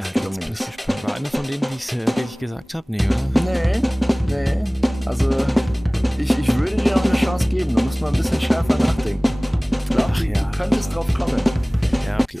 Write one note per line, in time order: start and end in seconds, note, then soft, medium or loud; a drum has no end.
0.05 closed hi-hat medium
0.15 snare medium
0.22 closed hi-hat medium
0.41 closed hi-hat medium
0.60 snare soft
0.60 closed hi-hat medium
0.78 closed hi-hat medium
0.89 snare soft
0.97 closed hi-hat medium
1.07 snare soft
1.16 closed hi-hat medium
1.25 closed hi-hat medium
1.33 snare soft
1.44 closed hi-hat medium
1.52 closed hi-hat medium
1.62 snare soft
1.71 closed hi-hat medium
1.81 closed hi-hat soft
1.88 closed hi-hat medium
1.99 closed hi-hat soft
2.07 snare medium
2.07 closed hi-hat medium
2.16 snare loud
2.16 closed hi-hat medium
2.99 4.45 C2 loud
2.99 kick loud
2.99 closed hi-hat medium
3.10 snare medium
3.17 closed hi-hat medium
3.36 snare loud
3.36 closed hi-hat medium
3.54 snare soft
3.54 closed hi-hat medium
3.64 kick loud
3.74 closed hi-hat medium
3.83 snare soft
3.91 closed hi-hat medium
4.01 snare soft
4.09 snare loud
4.09 closed hi-hat medium
4.20 kick medium
4.28 kick medium
4.28 closed hi-hat medium
4.46 5.74 C2 loud
4.46 kick loud
4.46 closed hi-hat medium
4.66 closed hi-hat medium
4.75 closed hi-hat soft
4.83 snare loud
4.83 closed hi-hat medium
4.94 closed hi-hat soft
5.01 closed hi-hat medium
5.12 closed hi-hat soft
5.20 kick loud
5.20 closed hi-hat medium
5.30 snare soft
5.38 snare soft
5.38 closed hi-hat medium
5.48 snare soft
5.56 snare loud
5.56 closed hi-hat medium
5.67 kick loud
5.74 5.84 A#1 loud
5.74 closed hi-hat medium
5.85 kick medium
5.94 7.40 C2 loud
5.94 kick loud
5.94 closed hi-hat medium
6.04 snare medium
6.11 closed hi-hat medium
6.30 snare loud
6.30 closed hi-hat medium
6.48 snare loud
6.48 closed hi-hat medium
6.59 kick medium
6.67 closed hi-hat medium
6.77 snare soft
6.85 snare medium
6.85 closed hi-hat medium
6.96 snare loud
6.96 closed hi-hat medium
7.04 snare loud
7.04 closed hi-hat medium
7.13 snare loud
7.13 closed hi-hat medium
7.22 snare loud
7.22 closed hi-hat medium
7.40 8.15 C2 loud
7.40 kick loud
7.40 closed hi-hat medium
7.59 closed hi-hat medium
7.69 closed hi-hat soft
7.77 snare loud
7.77 closed hi-hat medium
7.88 closed hi-hat soft
7.96 closed hi-hat medium
8.06 closed hi-hat soft
8.14 8.31 D2 medium
8.14 kick loud
8.14 closed hi-hat medium
8.24 snare soft
8.32 8.87 D2 medium
8.32 snare soft
8.32 closed hi-hat medium
8.42 snare soft
8.50 snare loud
8.50 closed hi-hat medium
8.61 kick medium
8.70 snare loud
8.70 closed hi-hat medium
8.79 snare medium
8.79 closed hi-hat medium
8.83 snare medium
8.83 closed hi-hat medium
8.88 10.34 G1 loud
8.88 kick loud
8.88 closed hi-hat loud
8.98 snare medium
9.06 closed hi-hat medium
9.24 snare loud
9.24 closed hi-hat medium
9.43 snare soft
9.43 closed hi-hat medium
9.53 kick loud
9.62 closed hi-hat medium
9.72 snare soft
9.80 closed hi-hat medium
9.90 snare soft
9.98 snare loud
9.98 closed hi-hat medium
10.09 kick medium
10.16 kick medium
10.16 closed hi-hat medium
10.35 11.63 G1 loud
10.35 kick loud
10.35 closed hi-hat medium
10.53 closed hi-hat medium
10.63 closed hi-hat soft
10.72 snare loud
10.72 closed hi-hat medium
10.82 closed hi-hat soft
10.91 closed hi-hat medium
11.01 closed hi-hat soft
11.09 kick loud
11.09 closed hi-hat medium
11.19 snare soft
11.27 snare soft
11.27 closed hi-hat medium
11.37 snare soft
11.46 snare loud
11.46 closed hi-hat medium
11.56 kick loud
11.63 11.73 F1 loud
11.63 closed hi-hat medium
11.74 kick loud
11.82 12.26 G1 loud
11.82 kick loud
11.82 closed hi-hat medium
11.93 snare medium
12.01 closed hi-hat medium
12.19 snare loud
12.19 closed hi-hat medium